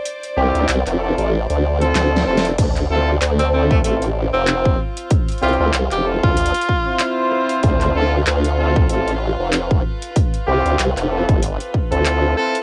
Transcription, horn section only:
X:1
M:4/4
L:1/16
Q:"Swing 16ths" 1/4=95
K:Ddor
V:1 name="Horn section"
z2 [CEFG]2 z2 [CEFA]2 z3 [CEFA]3 [CEFA] z | z2 [CEFA] z3 [CEFA]2 [CEFA] z6 z | z2 [CEFG]2 z2 [CEFA]2 z3 [CEFc]4- [CEFc]- | [CEFc]2 [CEFA] z3 [CEFA]2 [CEFA] z6 z |
z2 [CEFG]2 z2 [CEFA]2 z3 [CEFA]3 [CEFA] z |]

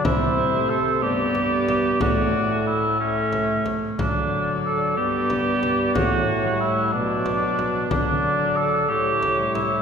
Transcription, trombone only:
X:1
M:6/8
L:1/8
Q:3/8=61
K:Amix
V:1 name="Trombone" clef=bass
=C,3 G,,3 | A,,4- A,, z | D,3 G,,3 | A,,3 B,,3 |
D,3 A,,3 |]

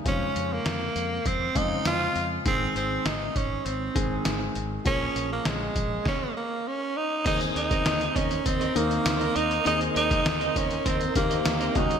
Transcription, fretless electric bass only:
X:1
M:4/4
L:1/8
Q:1/4=100
K:Ab
V:1 name="Fretless electric bass" clef=bass
F,, F,, F,, F,, F,, F,, F,, F,, | A,,, A,,, A,,, A,,, A,,, A,,, A,,, A,,, | B,,, B,,, B,,, B,,, z4 | E,, E,, E,, E,, E,, E,, E,, E,, |
E,, E,, E,, E,, E,, E,, E,, E,, |]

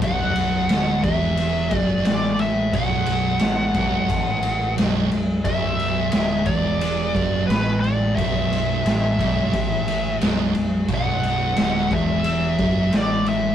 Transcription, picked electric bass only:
X:1
M:4/4
L:1/8
Q:1/4=88
K:Bm
V:1 name="Picked electric bass" clef=bass
B,,,,2 D,,, E,,,2 F,,, A,,,2 | B,,,,2 A,,, B,,,, A,,,2 B,,,, B,,,, | B,,,,2 D,,, E,,,2 F,,, A,,,2 | B,,,,2 A,,, z A,,,2 B,,,, B,,,, |
B,,,,2 D,,, E,,,2 F,,, A,,,2 |]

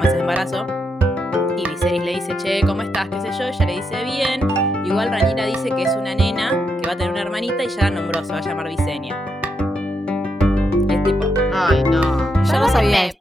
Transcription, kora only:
X:1
M:4/4
L:1/16
Q:1/4=92
K:Gmix
V:1 name="Kora"
G A3 C3 E2 c F2 c G2 F- | F e3 G3 B2 d3 d A2 G | G A3 C3 E2 c F2 c3 F | d e3 G3 z2 d G2 d3 G |
d c3 B2 d c2 A G2 E G2 E |]
V:2 name="Kora" clef=bass
C,2 z C2 z G,2 F,2 z F,2 z F2 | G,,2 z G,2 z D,2 B,2 z G,,2 z G,2 | C,2 z C2 z G,2 F,2 z F,2 z F2 | G,,2 z G,2 z D,2 B,2 z G,,2 z G,2 |
G,,2 z D,2 z B,2 C,2 z C2 z C2 |]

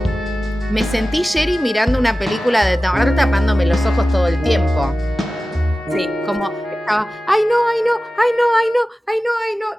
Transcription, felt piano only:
X:1
M:4/4
L:1/8
Q:"Swing 16ths" 1/4=82
K:Ebdor
V:1 name="Felt piano"
[A,=A,EGc]6- [_A,=A,EGc] z | [D,DEFc]4 [E,EGdf]4 | [E,EFGAd]8 |]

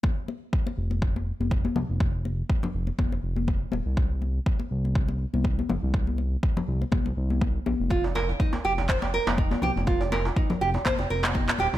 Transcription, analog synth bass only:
X:1
M:4/4
L:1/16
Q:"Swing 16ths" 1/4=122
K:Cphr
V:1 name="Analog synth bass" clef=bass
z6 F,,,4 z F,,,2 z C,, F,,,- | F,,,3 z3 F,,, z F,,, F,,, F,,,3 z E,,, C,,- | C,,3 z3 C,,4 z C,,2 z G,,, C,,- | C,,3 z3 C,, z C,, C,, C,,3 z B,,, F,,,- |
F,,,3 z3 F,,,4 z F,,,2 z C,, F,,,- | F,,,3 z3 F,,, z F,,, F,,, F,,,3 z E,,, C,, |]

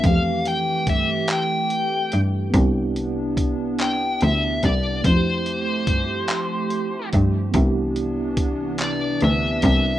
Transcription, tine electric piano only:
X:1
M:6/8
L:1/8
Q:3/8=48
K:C
V:1 name="Tine electric piano"
[E,A,CG]6 | [B,DEG]6 | [A,CE^FG]6 | [B,DEG]6 |]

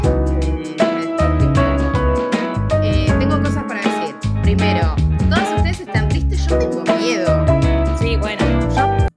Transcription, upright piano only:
X:1
M:4/4
L:1/16
Q:"Swing 16ths" 1/4=79
K:C#m
V:1 name="Upright piano"
z4 [Ee]2 [Dd]2 [Cc]2 [B,B]4 [Dd]2 | [Cc]12 z4 | z4 [Ee]2 [Dd] [Ee]6- [Ee] [=G=g]2 |]
V:2 name="Upright piano"
[E,F,B,D]2 z12 z2 | [G,A,D]16 | z2 [E,F,B,d]8- [E,F,B,d]2 [E,_B,=D]4 |]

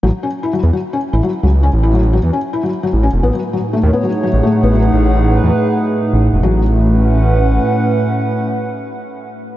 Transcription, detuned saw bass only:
X:1
M:4/4
L:1/16
Q:1/4=150
K:Alyd
V:1 name="Detuned saw bass" clef=bass
A,,, z4 z E,, z4 A,,, z2 C,,2- | C,, A,,,4- A,,, E,, z6 A,,,2 E,,, | A,,, z4 z D,, z4 A,,, z2 A,,,2- | A,,, A,,,4- A,,, E,, z6 A,,,2 E,,, |
A,,,12 z4 | z16 |]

